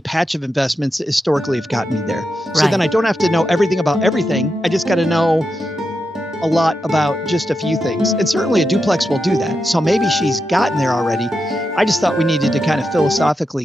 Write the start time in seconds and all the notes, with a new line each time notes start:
1.36 D4
1.72 A4
1.91 D4
2.09 A#4
2.46 D4
2.64 A4
2.83 D4
3.20 A4
3.38 D4
3.57 A4
3.94 A3
4.12 F4
4.31 A3
4.67 F4
4.85 C4
5.04 D4
5.41 A4
5.60 D4
5.78 A#4
6.15 D4
6.33 A4
6.52 D4
6.89 A4
7.07 D4
7.26 A4
7.62 A3
7.81 F4
7.99 A3
8.36 F4 C5
8.55 C4
8.73 A#3 D5
8.92 A#4
9.10 D4 G5
9.29 G4
9.47 A#3 F5
9.84 G4 G5
10.03 D4
10.21 G4
10.52 A#5
10.58 D4 A5
10.76 F4
10.96 G5
11.13 D4
11.32 A4 F5
11.50 D4
11.71 A5
11.87 F4
12.06 D4 C5
12.43 A#3 D5
12.61 A#4
12.80 D4 G5
12.98 G4
13.16 A#3 F5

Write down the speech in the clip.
patch of investments that historically have gotten me there. Right. So then I don't have to know everything about everything. I just got to know a lot about just a few things. And certainly a duplex will do that. So maybe she's gotten there already. I just thought we needed to kind of philosophically